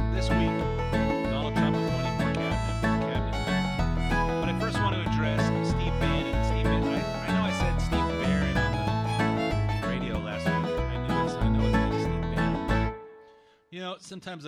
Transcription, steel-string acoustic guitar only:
0.00 0.59 A2 medium
0.29 0.60 E3 loud
0.29 0.60 A3 loud
0.29 0.60 C#4 medium
0.29 0.61 E4 medium
0.61 1.22 E2 medium
0.92 1.10 E3 medium
0.92 1.10 A3 medium
0.92 1.10 C#4 loud
0.92 1.08 E4 medium
1.10 1.25 C#4 soft
1.10 1.24 E4 medium
1.24 1.85 A2 medium
1.56 1.87 E3 loud
1.56 1.87 A3 medium
1.56 1.87 C#4 medium
1.56 1.87 E4 loud
1.87 2.49 E2 loud
2.18 2.50 E3 medium
2.18 2.50 A3 loud
2.18 2.50 C#4 medium
2.18 2.51 E4 medium
2.51 3.12 A2 medium
2.82 3.13 E3 medium
2.82 3.14 A3 medium
2.82 3.14 C#4 medium
2.82 3.14 E4 loud
3.15 3.45 G#3 medium
3.47 3.77 F#2 medium
3.79 4.39 E2 medium
4.10 4.41 E3 loud
4.10 4.41 G#3 medium
4.10 4.41 B3 medium
4.10 4.41 E4 loud
4.42 4.73 F#2 medium
4.75 5.05 G#2 medium
5.06 5.67 A2 medium
5.37 5.68 E3 medium
5.37 5.68 A3 medium
5.37 5.69 C#4 medium
5.37 5.69 E4 loud
5.70 6.30 E2 medium
6.01 6.18 E3 medium
6.01 6.18 A3 medium
6.01 6.19 C#4 medium
6.01 6.17 E4 loud
6.18 6.33 C#4 medium
6.18 6.32 E4 medium
6.33 6.94 A2 medium
6.64 6.81 E3 medium
6.64 6.82 A3 medium
6.64 6.82 C#4 medium
6.64 6.81 E4 loud
6.82 6.96 C#4 medium
6.82 6.96 E4 medium
6.97 7.27 G#3 medium
7.28 7.58 F#2 loud
7.60 8.21 E2 medium
7.91 8.22 E3 medium
7.91 8.22 G#3 loud
7.91 8.22 B3 loud
7.91 8.23 E4 loud
8.23 8.54 F#2 medium
8.55 8.86 G#2 medium
8.87 9.48 A2 medium
9.18 9.49 E3 medium
9.18 9.49 A3 medium
9.18 9.50 C#4 loud
9.18 9.50 E4 loud
9.50 9.81 G#2 medium
9.83 10.13 F#2 medium
10.14 10.75 E2 medium
10.45 10.63 E3 medium
10.45 10.63 G#3 medium
10.45 10.63 B3 loud
10.45 10.62 E4 loud
10.63 10.78 B3 soft
10.63 10.77 E4 medium
10.77 11.38 B2 medium
11.08 11.26 E3 medium
11.08 11.26 G#3 medium
11.08 11.26 B3 medium
11.08 11.26 E4 loud
11.27 11.41 B3 soft
11.27 11.41 E4 medium
11.41 12.02 A2 medium
11.73 12.03 E3 medium
11.73 12.04 A3 medium
11.73 12.04 C#4 loud
11.73 12.04 E4 medium
12.05 12.66 E2 medium
12.36 12.53 E3 medium
12.36 12.54 A3 medium
12.36 12.54 C#4 medium
12.36 12.53 E4 medium
12.54 12.68 C#4 soft
12.54 12.68 E4 medium
12.68 12.82 A2 medium
12.68 12.83 E3 medium
12.68 12.83 A3 medium
12.68 12.83 C#4 medium
12.68 12.83 E4 medium

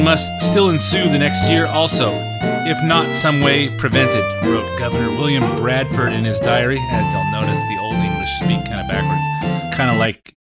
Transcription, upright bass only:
0.00 0.40 F2 medium
0.42 0.90 G2 medium
0.92 1.40 F#2 medium
1.41 1.90 G#2 medium
1.91 2.40 A2 medium
2.40 2.90 B2 medium
2.91 3.40 C3 medium
3.41 3.90 A2 medium
3.91 4.40 G2 medium
4.42 4.90 F2 medium
4.91 5.40 E2 medium
5.40 5.90 D2 medium
5.91 6.40 A1 medium
6.41 6.90 C#2 medium
6.91 7.40 D2 medium
7.41 7.73 A1 medium
7.75 muted upright bass stroke soft
7.90 8.40 C#2 medium
8.41 8.90 C2 medium
8.92 9.40 D2 medium
9.41 9.90 E2 medium
9.91 10.06 F2 medium

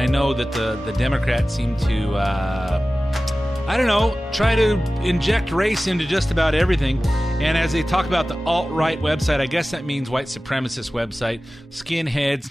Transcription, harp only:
0.00 0.54 D5 loud
0.55 2.39 D5 medium
1.85 3.51 F5 medium
2.71 4.50 D#5 medium
3.15 5.06 C#5 medium
4.01 5.68 F5 loud
4.46 5.86 A#5 medium
7.08 10.91 A#5 medium

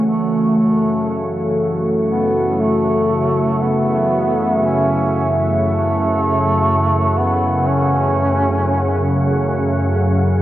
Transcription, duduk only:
0.06 0.52 A3 medium
0.57 1.28 A3 medium
2.10 2.62 B3 medium
2.60 3.63 A3 medium
3.61 4.62 B3 medium
4.65 5.36 C#4 medium
5.65 7.19 A3 medium
7.18 7.69 B3 medium
7.67 9.20 C#4 medium

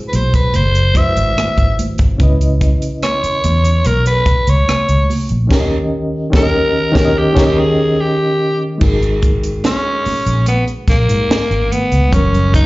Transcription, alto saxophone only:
0.08 0.17 B4 medium
0.15 0.34 C5 medium
0.35 0.57 B4 medium
0.55 0.99 C5 medium
0.97 1.79 E5 loud
3.04 3.88 C#5 loud
3.87 4.07 A#4 medium
4.07 4.51 B4 medium
4.49 5.10 C#5 medium
6.36 7.20 A#4 loud
7.18 7.61 G4 loud
7.59 8.02 G#4 medium
8.01 8.62 G4 medium
9.66 10.44 C#4 medium
10.48 10.64 B3 medium
10.89 11.74 A#3 medium
11.72 12.15 B3 medium
12.13 12.54 C#4 medium
12.55 12.66 D#4 medium

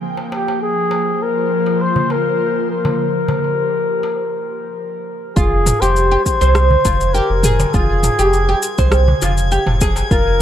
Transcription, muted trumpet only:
0.33 0.60 G4 medium
0.62 1.24 G#4 loud
1.22 1.83 A#4 loud
1.81 2.13 C5 loud
2.11 2.70 A#4 loud
2.71 5.04 A#4 medium
5.36 5.82 G#4 loud
5.80 6.24 C5 loud
6.25 7.15 C5 loud
7.14 7.74 A#4 loud
7.73 8.92 G#4 medium
10.12 10.41 A#4 loud

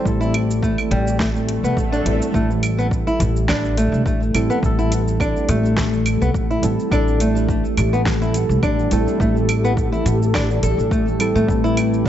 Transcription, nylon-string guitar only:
0.21 0.34 E4 medium
0.63 0.77 A3 medium
0.91 1.19 G3 medium
1.20 1.29 A3 medium
1.64 1.77 B3 medium
1.92 2.05 D4 medium
2.34 2.49 A3 medium
2.78 2.86 B3 medium
3.07 3.20 E4 medium
3.49 3.76 D4 medium
3.77 4.05 A3 medium
4.06 4.21 A3 medium
4.50 4.57 B3 medium
4.79 4.91 E4 medium
5.20 5.48 D4 loud
5.49 5.76 A3 medium
5.78 5.92 A3 medium
6.22 6.29 B3 medium
6.51 6.63 E4 medium
6.92 7.19 D4 loud
7.21 7.48 A3 medium
7.50 7.64 A3 medium
7.93 8.00 B3 medium
8.22 8.34 E4 medium
8.63 8.90 D4 medium
8.92 9.19 A3 medium
9.21 9.35 A3 medium
9.64 9.72 B3 medium
9.92 10.05 E4 medium
10.34 10.48 D4 loud
10.63 10.78 A4 medium
10.92 11.05 A3 medium
11.36 11.48 A3 medium
11.64 11.77 E4 medium

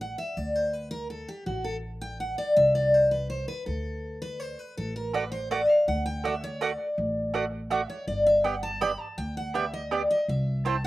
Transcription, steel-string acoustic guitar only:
0.01 0.18 F#5 medium
0.18 0.37 E5 medium
0.37 0.55 D5 medium
0.55 0.73 C5 loud
0.73 0.90 B4 medium
0.91 1.09 A#4 loud
1.10 1.28 A4 medium
1.28 1.46 G4 medium
1.46 1.65 F#4 medium
1.64 1.76 A4 medium
2.01 2.20 G5 loud
2.20 2.38 F#5 medium
2.38 2.56 D5 loud
2.56 2.75 E5 loud
2.75 2.94 D5 loud
2.94 3.11 C5 medium
3.11 3.29 B4 medium
3.30 3.48 C5 medium
3.48 3.66 B4 loud
3.66 4.18 A4 medium
4.22 4.40 B4 loud
4.40 4.59 C5 loud
4.59 4.77 B4 loud
4.77 4.95 A4 medium
4.96 5.14 A#4 medium
5.14 5.31 B4 medium
5.32 5.50 C5 loud
5.51 5.69 D5 medium
5.69 5.87 F5 loud
5.88 6.05 F#5 medium
6.06 6.24 G5 loud
6.25 6.43 E5 medium
6.44 6.61 C#5 loud
6.61 7.35 D5 medium
7.71 7.89 E5 medium
7.90 8.07 C#5 medium
8.08 8.26 D5 medium
8.26 8.44 E5 loud
8.44 8.62 F#5 medium
8.63 8.81 A5 loud
8.82 9.00 B5 loud
9.00 9.17 A5 loud
9.18 9.36 G5 loud
9.37 9.55 F#5 loud
9.55 9.73 E5 medium
9.74 9.93 D#5 loud
9.93 10.10 D5 medium
10.11 10.29 D#5 loud
10.29 10.63 E5 medium
10.66 10.84 A5 loud

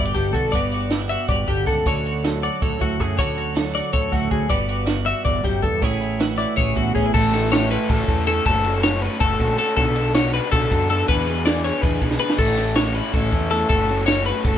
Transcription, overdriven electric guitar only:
7.14 7.52 A2 medium
7.14 7.71 E3 medium
7.14 7.35 A3 loud
7.14 7.34 C#4 loud
7.14 7.34 E4 medium
7.14 7.33 A4 loud
7.33 7.51 A3 medium
7.33 7.52 C#4 medium
7.33 7.53 E4 medium
7.33 7.53 A4 medium
7.51 7.71 A3 medium
7.51 7.71 C#4 medium
7.51 7.69 E4 loud
7.51 7.70 A4 medium
7.70 8.09 A2 medium
7.70 8.09 E3 medium
7.70 7.88 A3 medium
7.70 7.89 C#4 medium
7.70 7.89 E4 loud
7.70 7.91 A4 medium
7.89 8.09 A3 medium
7.89 8.09 C#4 medium
7.89 8.07 E4 medium
7.89 8.08 A4 medium
8.08 8.46 A2 medium
8.08 8.45 E3 medium
8.08 8.26 A3 medium
8.08 8.27 C#4 medium
8.08 8.27 E4 medium
8.08 8.29 A4 medium
8.26 8.46 A3 medium
8.26 8.46 C#4 medium
8.26 8.45 E4 medium
8.26 9.81 A4 medium
8.46 8.83 F#3 medium
8.46 8.66 A3 medium
8.46 8.65 C#4 loud
8.46 8.64 F#4 loud
8.65 8.83 A3 medium
8.65 8.84 C#4 medium
8.65 8.84 F#4 medium
8.83 9.03 F#3 medium
8.83 9.01 A3 medium
8.83 9.01 C#4 medium
8.83 9.00 F#4 medium
9.01 9.20 F#3 medium
9.01 9.19 A3 medium
9.01 9.20 C#4 medium
9.01 9.22 F#4 medium
9.20 9.42 F#3 medium
9.20 9.40 A3 medium
9.20 9.40 C#4 medium
9.20 9.39 F#4 medium
9.40 9.59 F#3 medium
9.40 9.59 A3 medium
9.40 9.60 C#4 medium
9.40 9.62 F#4 medium
9.59 9.77 F#3 medium
9.59 9.77 A3 medium
9.59 9.77 C#4 medium
9.59 9.79 F#4 medium
9.78 10.15 B2 medium
9.78 10.15 F#3 medium
9.78 9.98 B3 medium
9.78 9.97 D4 loud
9.78 9.96 F#4 medium
9.96 10.16 B3 medium
9.96 10.16 D4 medium
9.96 10.16 F#4 medium
10.15 10.34 F#3 medium
10.15 10.35 B3 medium
10.15 10.33 D4 loud
10.15 10.33 F#4 loud
10.34 10.71 B2 medium
10.34 10.52 F#3 medium
10.34 10.53 B3 medium
10.34 10.53 D4 loud
10.34 10.53 F#4 medium
10.53 10.71 F#3 medium
10.53 10.71 B3 medium
10.53 10.70 D4 medium
10.53 10.69 F#4 medium
10.70 11.08 B2 medium
10.70 10.88 F#3 medium
10.70 10.90 B3 medium
10.70 10.89 D4 medium
10.70 10.90 F#4 medium
10.89 11.07 F#3 medium
10.89 11.09 B3 medium
10.89 11.07 D4 medium
10.89 11.08 F#4 medium
11.09 11.45 E3 medium
11.09 11.28 B3 medium
11.09 11.26 D4 medium
11.09 11.26 G#4 loud
11.26 11.45 B3 medium
11.26 11.45 D4 medium
11.26 11.47 G#4 medium
11.45 11.66 E3 medium
11.45 11.65 B3 medium
11.45 11.64 D4 medium
11.45 11.64 G#4 medium
11.64 11.83 E3 medium
11.64 11.83 B3 medium
11.64 11.83 D4 medium
11.64 11.84 G#4 loud
11.83 12.03 E3 medium
11.83 12.02 B3 medium
11.83 12.01 D4 medium
11.83 12.01 G#4 medium
12.02 12.20 E3 medium
12.02 12.20 B3 medium
12.02 12.20 D4 medium
12.02 12.21 G#4 medium
12.20 12.39 E3 medium
12.20 12.38 B3 medium
12.20 12.38 D4 medium
12.20 12.40 G#4 medium
12.39 12.76 A2 medium
12.39 12.75 E3 medium
12.39 12.59 A3 loud
12.39 12.58 C#4 medium
12.39 12.56 E4 medium
12.57 12.76 A3 medium
12.57 12.77 C#4 medium
12.57 12.77 E4 medium
12.75 12.94 E3 medium
12.75 12.95 A3 medium
12.75 12.94 C#4 medium
12.75 12.93 E4 medium
12.94 13.33 A2 medium
12.94 13.11 E3 medium
12.94 13.13 A3 medium
12.94 13.14 C#4 loud
12.94 13.14 E4 medium
13.12 13.33 E3 medium
13.12 13.33 A3 medium
13.12 13.33 C#4 medium
13.12 13.31 E4 medium
13.32 13.69 A2 medium
13.32 13.50 E3 medium
13.32 13.52 A3 medium
13.32 13.53 C#4 medium
13.32 13.52 E4 medium
13.51 13.68 E3 medium
13.51 13.69 A3 medium
13.51 13.70 C#4 medium
13.51 13.70 E4 medium
13.69 14.08 F#3 medium
13.69 13.90 A3 medium
13.69 13.90 C#4 medium
13.69 13.88 F#4 loud
13.89 14.09 A3 medium
13.89 14.10 C#4 medium
13.89 14.10 F#4 medium
14.09 14.29 F#3 medium
14.09 14.28 A3 medium
14.09 14.28 C#4 medium
14.09 14.26 F#4 loud
14.28 14.44 F#3 medium
14.28 14.45 A3 medium
14.28 14.46 C#4 loud
14.28 14.45 F#4 loud
14.45 14.58 F#3 medium
14.45 14.58 A3 medium
14.45 14.58 C#4 medium
14.45 14.58 F#4 medium

